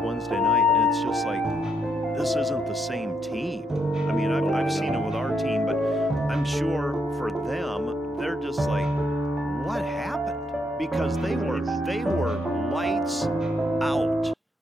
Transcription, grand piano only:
Already playing: A#1 D4 F4 A#4
0.31 F4 A#4
0.69 D4 A#4
1.07 F4 A#4
1.44 A1
1.82 C4 C5
2.20 F4 C5
2.57 F4 C5
2.93 C4 C5
3.32 F4 C5
3.70 G1
4.09 E4 A#4
4.48 G4 A#4
4.88 A1
5.29 C#4 A4
5.69 G4 A4
6.10 D2
6.53 D4 A4
6.94 F4 A4
7.35 F4 A4
7.76 D4 A4
8.18 F4 A4
8.58 D2 D5
8.98 D4 A4
9.37 A5
9.75 D5
10.14 F5
10.54 D5
10.92 E2 C#5
11.30 C#4 G4
11.68 G5
12.05 F2 D5
12.45 D4 F4
12.84 D4 F5
13.21 A1 C5
13.58 C4 E4
13.96 E5

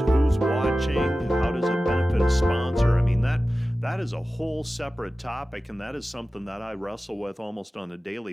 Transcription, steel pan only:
0.07 E4 G4 A4
0.41 E4 G4 C5
0.64 E4 G4 C5
0.96 F4 A4 C5
1.30 F4 A4 C5
1.62 F4 A4 C5
1.86 F4 A4 C5
2.20 F4 A4 C5
2.42 F4 A4 C5
2.73 F4 A#4
2.78 D5

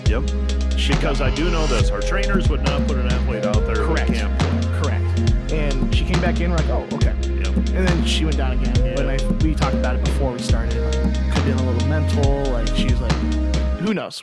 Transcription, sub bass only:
0.06 C2
0.93 F1
1.80 F1
2.25 E1
2.45 C2
3.53 C2
4.40 F2
5.27 F1
5.93 C2
7.01 C2
7.88 C2
8.54 G1
8.75 F1
9.40 C2
10.49 C2
11.36 F2
12.23 F1
12.88 C2

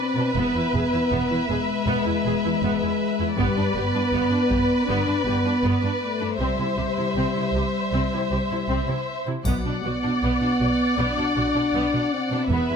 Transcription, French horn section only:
Already playing: C4
0.35 B3
1.49 G#3
3.37 G3
3.74 B3
4.86 D4
5.22 B3
6.01 A3
6.38 G3
9.44 F#3
9.83 B3
10.97 D4
12.12 C4
12.48 B3

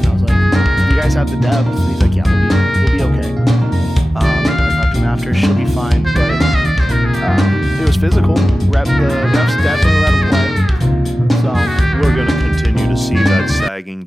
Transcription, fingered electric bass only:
0.04 F#2
0.28 F#2
0.52 F#2
0.77 F#2
0.91 muted fingered electric bass stroke
1.02 C#2
1.40 C3
1.52 A#2
1.77 F2
1.90 muted fingered electric bass stroke
2.01 F#2
2.26 F#2
2.51 F#2
2.75 F#2
3.00 C#2
3.24 muted fingered electric bass stroke
3.38 C3
3.49 A#2
3.72 F2
3.86 muted fingered electric bass stroke
3.97 D#2
4.21 D#2
4.45 D#2
4.69 D#2
4.83 muted fingered electric bass stroke
4.94 A#1
5.18 muted fingered electric bass stroke
5.31 G2
5.42 G2
5.67 D2
5.92 D#2
6.16 D#2
6.41 D#2
6.64 D#2
6.88 A#1
7.14 muted fingered electric bass stroke
7.27 G2
7.38 G2
7.62 D2
7.76 muted fingered electric bass stroke
7.87 F#2
8.12 F#2
8.36 F#2
8.62 F#2
8.73 muted fingered electric bass stroke
8.86 C#2
9.10 muted fingered electric bass stroke
9.23 C3
9.34 A#2
9.58 F2
9.72 muted fingered electric bass stroke
9.83 F#2
10.07 F#2
10.32 F#2
10.56 F#2
10.81 C#2
11.06 muted fingered electric bass stroke
11.19 C3
11.30 A#2
11.54 F2
11.67 muted fingered electric bass stroke
11.79 D#2
12.03 D#2
12.27 D#2
12.51 D#2
12.75 A#1
13.00 muted fingered electric bass stroke
13.12 G2
13.24 G2
13.49 D2

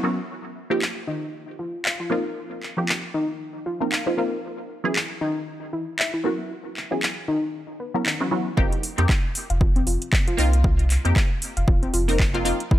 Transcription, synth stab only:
0.03 F#3 B3 C#4 E4 F#4
0.70 F3 A#3 C4 D#4 G4
2.10 F3 A#3 C4 D#4 F4
2.77 F3 A#3 C4 D#4 G4
3.80 F3 A#3 C4 D#4 A#4
4.06 F3 A#3 C4 D#4 F4
4.17 F3 A#3 C4 D#4 F4
4.84 F#3 B3 C#4 E4 G#4
6.24 F#3 B3 C#4 E4 F#4
6.91 F#3 B3 C#4 E4 G#4
7.94 F#3 B3 C#4 E4 A#4
8.20 F#3 B3 C#4 E4 F#4
8.31 F#3 B3 C#4 E4 F#4
8.57 A#3 C4 D#4 G4
8.98 A#3 C4 D#4 G4
10.37 A#3 C4 D#4 F4
11.05 A#3 C4 D#4 G4
12.08 A#3 C4 D#4 A#4
12.34 A#3 C4 D#4 F4
12.45 A#3 C4 D#4 F4

